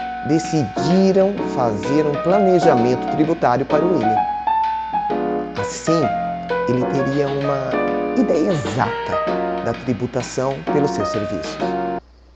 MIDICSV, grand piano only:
0, 0, Header, 1, 2, 480
1, 0, Start_track
1, 0, Key_signature, -6, "minor"
1, 0, Tempo, 465116
1, 1415, Time_signature, 4, 2, 24, 8
1, 12372, End_track
2, 0, Start_track
2, 0, Title_t, "Grand piano"
2, 0, Program_c, 0, 0
2, 0, Note_on_c, 0, 78, 79
2, 785, Note_on_c, 0, 54, 57
2, 791, Note_on_c, 0, 58, 51
2, 791, Note_on_c, 0, 61, 54
2, 793, Note_on_c, 0, 65, 68
2, 894, Note_off_c, 0, 78, 0
2, 927, Note_off_c, 0, 54, 0
2, 930, Note_off_c, 0, 58, 0
2, 930, Note_off_c, 0, 61, 0
2, 931, Note_off_c, 0, 65, 0
2, 1422, Note_on_c, 0, 54, 51
2, 1429, Note_on_c, 0, 61, 42
2, 1430, Note_on_c, 0, 57, 47
2, 1435, Note_on_c, 0, 63, 55
2, 1905, Note_on_c, 0, 71, 66
2, 2149, Note_off_c, 0, 54, 0
2, 2152, Note_off_c, 0, 61, 0
2, 2153, Note_off_c, 0, 57, 0
2, 2155, Note_off_c, 0, 63, 0
2, 2191, Note_off_c, 0, 71, 0
2, 2215, Note_on_c, 0, 75, 72
2, 2366, Note_off_c, 0, 75, 0
2, 2408, Note_on_c, 0, 77, 84
2, 2696, Note_on_c, 0, 54, 56
2, 2703, Note_on_c, 0, 61, 53
2, 2704, Note_on_c, 0, 57, 53
2, 2710, Note_on_c, 0, 78, 90
2, 2713, Note_off_c, 0, 77, 0
2, 2713, Note_on_c, 0, 63, 62
2, 3174, Note_on_c, 0, 77, 74
2, 3193, Note_off_c, 0, 78, 0
2, 3226, Note_off_c, 0, 77, 0
2, 3305, Note_off_c, 0, 54, 0
2, 3308, Note_off_c, 0, 61, 0
2, 3309, Note_off_c, 0, 57, 0
2, 3313, Note_off_c, 0, 63, 0
2, 3812, Note_on_c, 0, 54, 54
2, 3814, Note_on_c, 0, 57, 55
2, 3817, Note_on_c, 0, 61, 55
2, 3820, Note_on_c, 0, 63, 65
2, 3842, Note_on_c, 0, 75, 66
2, 4095, Note_off_c, 0, 54, 0
2, 4096, Note_off_c, 0, 57, 0
2, 4098, Note_off_c, 0, 61, 0
2, 4099, Note_off_c, 0, 63, 0
2, 4150, Note_off_c, 0, 75, 0
2, 4161, Note_on_c, 0, 78, 78
2, 4300, Note_off_c, 0, 78, 0
2, 4300, Note_on_c, 0, 80, 85
2, 4589, Note_off_c, 0, 80, 0
2, 4612, Note_on_c, 0, 81, 102
2, 5092, Note_on_c, 0, 80, 75
2, 5104, Note_off_c, 0, 81, 0
2, 5245, Note_off_c, 0, 80, 0
2, 5259, Note_on_c, 0, 56, 55
2, 5262, Note_on_c, 0, 59, 48
2, 5267, Note_on_c, 0, 62, 50
2, 5272, Note_on_c, 0, 65, 63
2, 5539, Note_off_c, 0, 56, 0
2, 5540, Note_off_c, 0, 59, 0
2, 5543, Note_off_c, 0, 62, 0
2, 5545, Note_off_c, 0, 65, 0
2, 5758, Note_on_c, 0, 71, 74
2, 5826, Note_off_c, 0, 71, 0
2, 6059, Note_on_c, 0, 75, 85
2, 6225, Note_off_c, 0, 75, 0
2, 6225, Note_on_c, 0, 77, 92
2, 6667, Note_off_c, 0, 77, 0
2, 6710, Note_on_c, 0, 71, 82
2, 7025, Note_on_c, 0, 54, 58
2, 7029, Note_on_c, 0, 58, 52
2, 7037, Note_on_c, 0, 61, 58
2, 7040, Note_on_c, 0, 65, 65
2, 7149, Note_off_c, 0, 71, 0
2, 7166, Note_off_c, 0, 54, 0
2, 7168, Note_off_c, 0, 58, 0
2, 7173, Note_off_c, 0, 61, 0
2, 7174, Note_off_c, 0, 65, 0
2, 7209, Note_on_c, 0, 73, 88
2, 7676, Note_on_c, 0, 75, 79
2, 7686, Note_off_c, 0, 73, 0
2, 7968, Note_on_c, 0, 59, 50
2, 7972, Note_on_c, 0, 62, 54
2, 7974, Note_on_c, 0, 56, 56
2, 7981, Note_on_c, 0, 65, 61
2, 7981, Note_on_c, 0, 74, 90
2, 7988, Note_off_c, 0, 75, 0
2, 8582, Note_off_c, 0, 59, 0
2, 8584, Note_off_c, 0, 62, 0
2, 8585, Note_off_c, 0, 56, 0
2, 8588, Note_off_c, 0, 65, 0
2, 8894, Note_off_c, 0, 74, 0
2, 9130, Note_on_c, 0, 70, 67
2, 9414, Note_on_c, 0, 75, 92
2, 9417, Note_off_c, 0, 70, 0
2, 9567, Note_on_c, 0, 54, 58
2, 9569, Note_on_c, 0, 58, 52
2, 9579, Note_on_c, 0, 61, 52
2, 9580, Note_on_c, 0, 65, 66
2, 9854, Note_off_c, 0, 54, 0
2, 9855, Note_off_c, 0, 58, 0
2, 9860, Note_off_c, 0, 61, 0
2, 9860, Note_off_c, 0, 65, 0
2, 10017, Note_off_c, 0, 75, 0
2, 11011, Note_on_c, 0, 58, 57
2, 11012, Note_on_c, 0, 54, 64
2, 11021, Note_on_c, 0, 61, 56
2, 11026, Note_on_c, 0, 65, 65
2, 11057, Note_on_c, 0, 70, 50
2, 11296, Note_off_c, 0, 54, 0
2, 11296, Note_off_c, 0, 58, 0
2, 11301, Note_off_c, 0, 61, 0
2, 11304, Note_off_c, 0, 65, 0
2, 11342, Note_off_c, 0, 70, 0
2, 11350, Note_on_c, 0, 75, 82
2, 11946, Note_off_c, 0, 75, 0
2, 11975, Note_on_c, 0, 54, 60
2, 11981, Note_on_c, 0, 58, 53
2, 11986, Note_on_c, 0, 65, 64
2, 11987, Note_on_c, 0, 61, 52
2, 12372, Note_off_c, 0, 54, 0
2, 12372, Note_off_c, 0, 58, 0
2, 12372, Note_off_c, 0, 61, 0
2, 12372, Note_off_c, 0, 65, 0
2, 12372, End_track
0, 0, End_of_file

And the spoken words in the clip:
decidiram fazer um planejamento tributário para o William. Assim, ele teria uma ideia exata da tributação pelos seus serviços.